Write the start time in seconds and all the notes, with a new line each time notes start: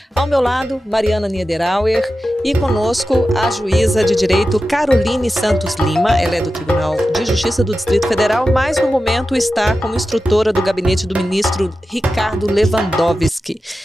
0.16 cowbell, djembe slap, djembe bass
0.46 djembe slap, djembe tone
0.62 cowbell
0.92 djembe slap
1.06 cowbell, djembe slap, djembe bass
1.22 djembe slap
1.36 djembe tone
1.51 djembe slap
1.66 cowbell
1.80 djembe slap, djembe bass
1.95 C5, cowbell, djembe slap
2.09 djembe tone
2.24 A#4
2.39 djembe slap
2.54 bombo low, cowbell, djembe tone, djembe bass
2.68 bombo rim, djembe bass
2.83 djembe slap, djembe tone
2.98 bombo rim, cowbell, djembe slap
3.13 A#4, djembe slap, djembe tone, djembe bass
3.29 djembe bass
3.43 bombo rim, cowbell, djembe tone
3.58 djembe slap
3.72 C5, bombo low, djembe slap, djembe tone, djembe bass
3.87 bombo rim, djembe bass
4.02 A#4, bombo rim, cowbell, djembe slap, djembe tone
4.18 djembe slap
4.31 bombo rim, cowbell, djembe tone, djembe bass
4.47 bombo rim, djembe slap, djembe tone, djembe bass
4.62 djembe tone
4.78 bombo rim
4.91 C5, bombo low, cowbell, djembe bass
5.07 bombo rim
5.21 djembe slap, djembe tone
5.36 bombo rim, cowbell, djembe slap
5.49 D5, djembe slap, djembe tone, djembe bass
5.66 djembe slap
5.79 bombo rim, cowbell, djembe bass
5.95 F5, djembe slap
6.09 F5, bombo low, djembe slap, djembe tone, djembe bass
6.11 djembe slap
6.26 bombo rim, djembe slap
6.39 bombo rim, cowbell, djembe slap, djembe tone
6.54 djembe slap
6.69 C5, bombo rim, cowbell, djembe bass
6.83 bombo rim, djembe slap, djembe tone
6.92 C5
6.98 A#4, djembe slap
7.15 bombo rim, djembe slap
7.28 bombo low, cowbell, djembe tone, djembe bass
7.43 bombo rim, djembe slap
7.58 djembe bass
7.73 bombo rim, cowbell, djembe slap
7.87 A#4, djembe slap, djembe bass
8.03 djembe slap
8.18 bombo rim, cowbell, djembe tone
8.33 djembe slap
8.46 C5, bombo low, djembe slap, djembe tone, djembe bass
8.48 djembe bass
8.64 bombo rim
8.71 D5
8.76 C5, cowbell, djembe slap
8.79 bombo rim, djembe slap
8.92 djembe slap
9.07 bombo rim, cowbell, djembe bass
9.21 bombo rim, djembe slap, djembe tone
9.36 A#4, djembe slap
9.52 bombo rim
9.66 bombo low, cowbell, djembe slap, djembe tone, djembe bass
9.82 bombo rim
9.95 djembe slap, djembe tone
10.10 cowbell, djembe slap
10.26 bombo rim, djembe slap, djembe tone, djembe bass
10.42 djembe slap
10.55 bombo rim, cowbell, djembe tone
10.85 bombo low, djembe tone, djembe bass
11.15 cowbell, djembe slap
11.31 bombo rim
11.44 bombo rim, cowbell, djembe slap, djembe bass
11.59 bombo rim, djembe slap, djembe tone
11.90 bombo rim, djembe slap
12.04 bombo low, cowbell, djembe slap, djembe bass, shekere
12.19 bombo rim, djembe slap
12.33 djembe slap, djembe tone
12.48 bombo rim, cowbell, djembe slap, djembe tone
12.62 djembe slap, djembe bass, shekere
12.78 djembe slap
12.93 bombo rim, cowbell, djembe slap
13.08 djembe slap, djembe tone
13.23 bombo low, djembe slap, djembe tone, djembe bass, shekere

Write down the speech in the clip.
Ao meu lado, Mariana Niederauer e conosco a juíza de direito Caroline Santos Lima. Ela é do Tribunal de Justiça do Distrito Federal, mas no momento está como instrutora do gabinete do ministro Ricardo Lewandowski.